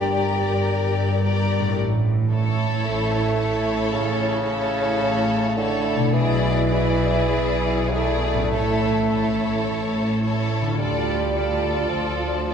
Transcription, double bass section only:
0.00 0.57 G1 medium
0.70 1.65 G1 medium
1.78 2.71 A1 medium
2.85 3.79 A1 medium
3.93 4.89 A1 medium
5.03 6.01 A1 medium
6.13 7.17 B1 medium
7.32 8.39 B1 medium
8.53 9.53 A1 medium
9.67 10.67 A1 medium
10.81 11.78 D2 medium
11.90 12.53 D2 medium

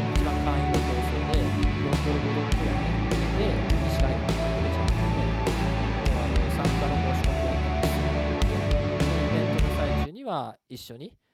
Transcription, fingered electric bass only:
0.00 0.11 A2 medium
0.15 0.40 D2 medium
0.45 0.70 D2 medium
0.74 1.24 D2 medium
1.34 1.83 G2 medium
1.93 2.18 D2 medium
2.22 2.47 A2 medium
2.52 2.77 A1 medium
2.82 3.07 A1 medium
3.11 3.60 A1 medium
3.70 4.19 D2 medium
4.29 4.54 A1 medium
4.59 4.84 E2 medium
4.88 5.13 A1 medium
5.19 5.43 A1 medium
5.48 5.97 A1 medium
6.06 6.55 D2 medium
6.66 6.90 A1 medium
6.95 7.19 E2 medium
7.24 7.49 D2 medium
7.53 7.78 D2 medium
7.84 8.32 D2 medium
8.41 8.91 G2 medium
9.01 9.25 D2 medium
9.30 9.55 A2 medium
9.59 9.84 D2 medium
9.88 10.06 D2 medium

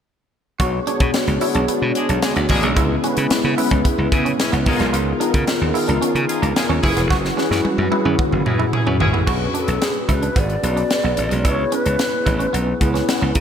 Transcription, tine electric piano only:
0.59 0.77 B3 medium
0.59 0.78 D4 medium
0.59 0.78 F#4 medium
0.59 0.78 G#4 medium
0.59 0.78 C#5 medium
0.87 1.23 B3 medium
0.87 1.23 D4 medium
0.87 1.23 F#4 medium
0.87 1.23 G#4 medium
0.87 1.23 C#5 medium
1.40 2.13 B3 medium
1.40 2.13 D4 medium
1.40 2.13 F#4 medium
1.40 2.13 G#4 medium
1.40 2.13 C#5 medium
2.76 2.94 B3 medium
2.76 2.94 C#4 medium
2.76 2.94 E4 medium
2.76 2.95 G#4 medium
2.76 2.95 B4 medium
3.03 3.39 B3 medium
3.03 3.40 C#4 medium
3.03 3.40 E4 medium
3.03 3.40 G#4 medium
3.03 3.40 B4 medium
3.57 4.29 B3 medium
3.57 4.30 C#4 medium
3.57 4.30 E4 medium
3.57 4.30 G#4 medium
3.57 4.30 B4 medium
4.66 5.09 B3 medium
4.66 5.09 D#4 medium
4.66 5.09 F4 medium
4.66 5.10 G#4 medium
4.66 5.10 A#4 medium
5.20 5.56 B3 medium
5.20 5.56 D#4 medium
5.20 5.56 F4 medium
5.20 5.57 G#4 medium
5.20 5.57 A#4 medium
5.74 6.46 B3 medium
5.74 6.47 D#4 medium
5.74 6.47 F4 medium
5.74 6.47 G#4 medium
5.74 6.47 A#4 medium
6.83 7.26 C#4 medium
6.83 7.26 E4 medium
6.83 7.26 F#4 medium
6.83 7.27 G#4 medium
6.83 7.27 B4 medium
7.37 7.73 C#4 medium
7.37 7.73 E4 medium
7.37 7.73 F#4 medium
7.37 7.74 G#4 medium
7.37 7.74 B4 medium
7.91 8.64 C#4 medium
7.91 8.64 E4 medium
7.91 8.64 F#4 medium
7.91 8.64 G#4 medium
7.91 8.64 B4 medium
9.26 9.45 C#4 medium
9.26 9.45 D4 medium
9.26 9.45 F#4 medium
9.26 9.45 G#4 medium
9.26 9.45 B4 medium
9.54 10.26 C#4 medium
9.54 10.27 D4 medium
9.54 10.27 F#4 medium
9.54 10.27 G#4 medium
9.54 10.27 B4 medium
10.62 11.17 B3 medium
10.62 11.17 D4 medium
10.62 11.18 F#4 medium
10.62 11.18 G#4 medium
10.62 11.18 B4 medium
11.44 11.62 B3 medium
11.44 11.63 C#4 medium
11.44 11.63 E4 medium
11.44 11.63 G#4 medium
11.44 11.63 B4 medium
11.71 12.44 B3 medium
11.71 12.44 C#4 medium
11.71 12.44 E4 medium
11.71 12.44 G#4 medium
11.71 12.45 B4 medium
12.80 13.33 B3 medium
12.80 13.35 C#4 medium
12.80 13.35 E4 medium
12.80 13.34 G#4 medium
12.80 13.35 B4 loud
12.80 13.06 G#5 medium
13.08 13.34 F#5 medium
13.34 13.41 B3 medium
13.34 13.41 D#4 medium
13.34 13.41 F4 medium
13.34 13.41 G#4 medium
13.34 13.41 A#4 medium
13.34 13.41 F5 medium

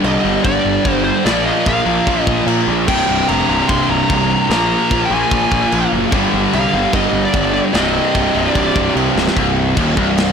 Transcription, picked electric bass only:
0.04 0.16 C2 loud
0.24 0.37 G1 loud
0.45 0.57 G1 medium
0.65 0.77 G1 medium
0.85 1.10 G1 medium
1.26 1.51 A#1 loud
1.67 1.79 A#1 loud
1.86 1.99 A#1 loud
2.07 2.20 A#1 loud
2.27 2.40 A#1 medium
2.47 2.59 A#2 medium
2.67 2.90 A#1 loud
2.88 3.01 C1 loud
3.09 3.21 C1 medium
3.29 3.41 F1 medium
3.49 3.61 C1 medium
3.69 3.82 C1 medium
3.89 4.02 C1 medium
4.10 4.35 C1 loud
4.50 4.75 A#1 loud
4.91 5.04 A#1 medium
5.10 5.23 A#1 loud
5.32 5.44 A#1 medium
5.52 5.64 A#1 medium
5.72 5.85 A#1 medium
5.93 6.05 F#1 loud
6.12 6.25 G1 loud
6.34 6.46 G1 medium
6.54 6.66 C2 loud
6.73 6.86 G1 loud
6.93 7.06 G1 loud
7.13 7.25 G1 medium
7.34 7.59 G1 loud
7.74 7.99 C1 loud
8.15 8.27 C1 medium
8.35 8.47 C1 loud
8.56 8.68 C1 loud
8.76 8.88 C1 medium
8.95 9.08 C2 medium
9.16 9.28 C1 medium
9.37 9.74 C1 loud
9.77 9.96 D#1 loud
9.97 10.32 C1 loud

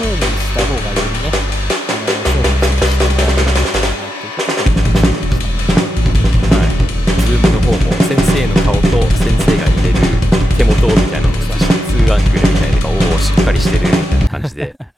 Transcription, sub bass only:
0.04 0.76 G1 medium
0.78 1.23 D1 medium
1.24 1.69 G1 medium
2.26 2.43 C2 medium
2.44 2.80 C2 loud
2.81 3.64 C2 loud
3.74 3.92 G1 medium
4.66 5.12 A1 loud
5.22 5.76 E1 medium
5.96 6.69 A1 loud
6.70 7.15 E1 medium
7.17 7.61 A1 medium
8.18 8.35 D1 medium
8.37 8.72 D1 loud
8.74 9.56 D1 loud
9.67 10.02 A1 medium
10.04 10.49 D1 loud
10.59 11.04 G1 loud
11.15 11.69 D1 medium
11.89 12.61 G1 loud
12.63 13.08 D1 medium
13.10 13.54 G1 medium
14.11 14.27 C2 medium

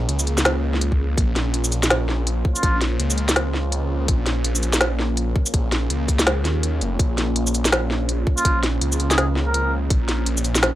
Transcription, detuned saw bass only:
0.08 1.17 C#2 medium
1.18 2.44 A#1 loud
2.63 2.99 A#1 loud
3.00 4.08 C#2 medium
4.08 5.35 A#1 loud
5.54 5.89 A#1 loud
5.90 6.44 C#2 loud
6.45 6.83 D#2 loud
6.81 6.98 F1 loud
6.99 8.26 A#1 loud
8.45 8.80 A#1 loud
8.81 9.89 C#2 loud
9.90 10.75 A#1 loud

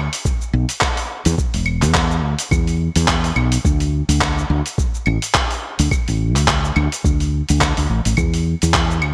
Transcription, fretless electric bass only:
0.53 0.64 B1 medium
1.26 1.34 E2 loud
1.54 1.84 E1 medium
1.82 2.23 E2 medium
2.23 2.34 D2 loud
2.51 2.88 E2 medium
2.96 3.30 E2 loud
3.36 3.57 B1 medium
3.65 4.01 D2 medium
4.09 4.43 D2 medium
4.50 4.61 D2 loud
5.07 5.17 A1 loud
5.79 5.87 D2 loud
6.08 6.36 A1 medium
6.36 6.70 D2 medium
6.76 6.87 D2 loud
7.05 7.41 D2 medium
7.50 7.77 D2 medium
7.78 7.86 D2 medium
7.90 8.00 A1 medium
8.06 8.14 A1 medium
8.17 8.54 E2 medium
8.63 9.03 E2 medium
9.03 9.13 D2 loud

